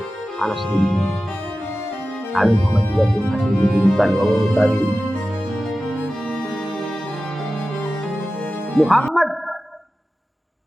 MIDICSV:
0, 0, Header, 1, 5, 480
1, 0, Start_track
1, 0, Tempo, 643777
1, 2395, Time_signature, 12, 3, 24, 8
1, 6770, End_track
2, 0, Start_track
2, 0, Title_t, "Violin"
2, 0, Program_c, 0, 40
2, 0, Note_on_c, 0, 70, 93
2, 228, Note_off_c, 0, 70, 0
2, 236, Note_on_c, 0, 72, 95
2, 701, Note_off_c, 0, 72, 0
2, 709, Note_on_c, 0, 74, 94
2, 944, Note_off_c, 0, 74, 0
2, 951, Note_on_c, 0, 75, 77
2, 1186, Note_off_c, 0, 75, 0
2, 1192, Note_on_c, 0, 77, 91
2, 1435, Note_on_c, 0, 75, 80
2, 1446, Note_off_c, 0, 77, 0
2, 1669, Note_off_c, 0, 75, 0
2, 1674, Note_on_c, 0, 79, 88
2, 1725, Note_on_c, 0, 77, 74
2, 1733, Note_off_c, 0, 79, 0
2, 1780, Note_on_c, 0, 79, 90
2, 1791, Note_off_c, 0, 77, 0
2, 2391, Note_off_c, 0, 79, 0
2, 2395, Note_on_c, 0, 79, 77
2, 2444, Note_off_c, 0, 79, 0
2, 2523, Note_on_c, 0, 77, 72
2, 2571, Note_off_c, 0, 77, 0
2, 2640, Note_on_c, 0, 79, 76
2, 2755, Note_off_c, 0, 79, 0
2, 2760, Note_on_c, 0, 80, 64
2, 2877, Note_on_c, 0, 82, 71
2, 2888, Note_off_c, 0, 80, 0
2, 2995, Note_off_c, 0, 82, 0
2, 2999, Note_on_c, 0, 84, 93
2, 3822, Note_off_c, 0, 84, 0
2, 3845, Note_on_c, 0, 82, 73
2, 3961, Note_off_c, 0, 82, 0
2, 3968, Note_on_c, 0, 80, 64
2, 4089, Note_on_c, 0, 79, 70
2, 4101, Note_off_c, 0, 80, 0
2, 4206, Note_off_c, 0, 79, 0
2, 4213, Note_on_c, 0, 77, 66
2, 4258, Note_off_c, 0, 77, 0
2, 4327, Note_on_c, 0, 79, 67
2, 4437, Note_off_c, 0, 79, 0
2, 4441, Note_on_c, 0, 80, 71
2, 4555, Note_off_c, 0, 80, 0
2, 4559, Note_on_c, 0, 82, 81
2, 5270, Note_on_c, 0, 80, 76
2, 5281, Note_off_c, 0, 82, 0
2, 5381, Note_off_c, 0, 80, 0
2, 5385, Note_on_c, 0, 79, 77
2, 5434, Note_off_c, 0, 79, 0
2, 5502, Note_on_c, 0, 77, 69
2, 5614, Note_off_c, 0, 77, 0
2, 5619, Note_on_c, 0, 80, 74
2, 5739, Note_off_c, 0, 80, 0
2, 5743, Note_on_c, 0, 84, 79
2, 5860, Note_on_c, 0, 82, 76
2, 5871, Note_off_c, 0, 84, 0
2, 5984, Note_on_c, 0, 80, 83
2, 5995, Note_off_c, 0, 82, 0
2, 6698, Note_off_c, 0, 80, 0
2, 6702, Note_on_c, 0, 79, 73
2, 6770, Note_off_c, 0, 79, 0
2, 6770, End_track
3, 0, Start_track
3, 0, Title_t, "Violin"
3, 0, Program_c, 1, 40
3, 0, Note_on_c, 1, 72, 79
3, 96, Note_off_c, 1, 72, 0
3, 100, Note_on_c, 1, 70, 81
3, 220, Note_off_c, 1, 70, 0
3, 225, Note_on_c, 1, 68, 77
3, 932, Note_off_c, 1, 68, 0
3, 949, Note_on_c, 1, 67, 83
3, 997, Note_off_c, 1, 67, 0
3, 1072, Note_on_c, 1, 65, 70
3, 1188, Note_off_c, 1, 65, 0
3, 1194, Note_on_c, 1, 63, 75
3, 1306, Note_off_c, 1, 63, 0
3, 1310, Note_on_c, 1, 65, 69
3, 1423, Note_off_c, 1, 65, 0
3, 1427, Note_on_c, 1, 67, 62
3, 1544, Note_off_c, 1, 67, 0
3, 1548, Note_on_c, 1, 68, 67
3, 1667, Note_off_c, 1, 68, 0
3, 1671, Note_on_c, 1, 70, 76
3, 1911, Note_on_c, 1, 72, 68
3, 1922, Note_off_c, 1, 70, 0
3, 2144, Note_off_c, 1, 72, 0
3, 2149, Note_on_c, 1, 67, 74
3, 2388, Note_off_c, 1, 67, 0
3, 2397, Note_on_c, 1, 72, 89
3, 3812, Note_off_c, 1, 72, 0
3, 3840, Note_on_c, 1, 70, 87
3, 4545, Note_off_c, 1, 70, 0
3, 4560, Note_on_c, 1, 67, 89
3, 5986, Note_on_c, 1, 68, 74
3, 5997, Note_off_c, 1, 67, 0
3, 6104, Note_off_c, 1, 68, 0
3, 6108, Note_on_c, 1, 72, 74
3, 6157, Note_off_c, 1, 72, 0
3, 6230, Note_on_c, 1, 70, 72
3, 6347, Note_off_c, 1, 70, 0
3, 6353, Note_on_c, 1, 68, 66
3, 6400, Note_off_c, 1, 68, 0
3, 6473, Note_on_c, 1, 67, 77
3, 6582, Note_on_c, 1, 65, 69
3, 6593, Note_off_c, 1, 67, 0
3, 6702, Note_off_c, 1, 65, 0
3, 6706, Note_on_c, 1, 63, 91
3, 6770, Note_off_c, 1, 63, 0
3, 6770, End_track
4, 0, Start_track
4, 0, Title_t, "Viola"
4, 0, Program_c, 2, 41
4, 0, Note_on_c, 2, 67, 80
4, 223, Note_off_c, 2, 67, 0
4, 227, Note_on_c, 2, 65, 80
4, 948, Note_on_c, 2, 63, 75
4, 960, Note_off_c, 2, 65, 0
4, 1194, Note_on_c, 2, 62, 64
4, 1205, Note_off_c, 2, 63, 0
4, 1432, Note_on_c, 2, 60, 73
4, 1443, Note_off_c, 2, 62, 0
4, 1666, Note_off_c, 2, 60, 0
4, 1671, Note_on_c, 2, 58, 76
4, 1910, Note_on_c, 2, 63, 73
4, 1921, Note_off_c, 2, 58, 0
4, 2145, Note_off_c, 2, 63, 0
4, 2150, Note_on_c, 2, 62, 76
4, 2385, Note_off_c, 2, 62, 0
4, 2389, Note_on_c, 2, 60, 90
4, 2619, Note_off_c, 2, 60, 0
4, 2639, Note_on_c, 2, 65, 91
4, 2874, Note_off_c, 2, 65, 0
4, 2878, Note_on_c, 2, 63, 91
4, 3112, Note_off_c, 2, 63, 0
4, 3116, Note_on_c, 2, 62, 97
4, 3349, Note_off_c, 2, 62, 0
4, 3354, Note_on_c, 2, 60, 89
4, 3592, Note_off_c, 2, 60, 0
4, 3599, Note_on_c, 2, 58, 89
4, 3714, Note_on_c, 2, 60, 87
4, 3725, Note_off_c, 2, 58, 0
4, 3838, Note_on_c, 2, 63, 79
4, 3849, Note_off_c, 2, 60, 0
4, 4080, Note_off_c, 2, 63, 0
4, 4084, Note_on_c, 2, 62, 80
4, 4320, Note_on_c, 2, 60, 88
4, 4331, Note_off_c, 2, 62, 0
4, 4559, Note_off_c, 2, 60, 0
4, 4564, Note_on_c, 2, 58, 86
4, 4797, Note_on_c, 2, 56, 88
4, 4809, Note_off_c, 2, 58, 0
4, 5032, Note_off_c, 2, 56, 0
4, 5036, Note_on_c, 2, 55, 91
4, 5268, Note_off_c, 2, 55, 0
4, 5272, Note_on_c, 2, 53, 93
4, 5510, Note_on_c, 2, 56, 102
4, 5521, Note_off_c, 2, 53, 0
4, 5749, Note_off_c, 2, 56, 0
4, 5753, Note_on_c, 2, 55, 82
4, 5986, Note_on_c, 2, 56, 86
4, 5997, Note_off_c, 2, 55, 0
4, 6464, Note_on_c, 2, 58, 93
4, 6476, Note_off_c, 2, 56, 0
4, 6699, Note_off_c, 2, 58, 0
4, 6703, Note_on_c, 2, 60, 99
4, 6770, Note_off_c, 2, 60, 0
4, 6770, End_track
5, 0, Start_track
5, 0, Title_t, "Cello"
5, 0, Program_c, 3, 42
5, 2393, Note_on_c, 3, 48, 83
5, 3124, Note_on_c, 3, 46, 82
5, 3135, Note_off_c, 3, 48, 0
5, 3362, Note_on_c, 3, 44, 73
5, 3373, Note_off_c, 3, 46, 0
5, 3602, Note_on_c, 3, 43, 71
5, 3613, Note_off_c, 3, 44, 0
5, 3834, Note_off_c, 3, 43, 0
5, 3838, Note_on_c, 3, 43, 86
5, 4072, Note_off_c, 3, 43, 0
5, 4077, Note_on_c, 3, 46, 73
5, 4314, Note_off_c, 3, 46, 0
5, 4318, Note_on_c, 3, 50, 70
5, 4559, Note_on_c, 3, 51, 83
5, 4571, Note_off_c, 3, 50, 0
5, 5265, Note_off_c, 3, 51, 0
5, 5270, Note_on_c, 3, 50, 84
5, 5995, Note_on_c, 3, 53, 76
5, 6006, Note_off_c, 3, 50, 0
5, 6222, Note_off_c, 3, 53, 0
5, 6227, Note_on_c, 3, 51, 75
5, 6470, Note_on_c, 3, 50, 77
5, 6481, Note_off_c, 3, 51, 0
5, 6704, Note_on_c, 3, 48, 87
5, 6715, Note_off_c, 3, 50, 0
5, 6770, Note_off_c, 3, 48, 0
5, 6770, End_track
0, 0, End_of_file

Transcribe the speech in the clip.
anak seribu. Nabi Muhammad juga punya seribu julukan wawa utawi Muhammad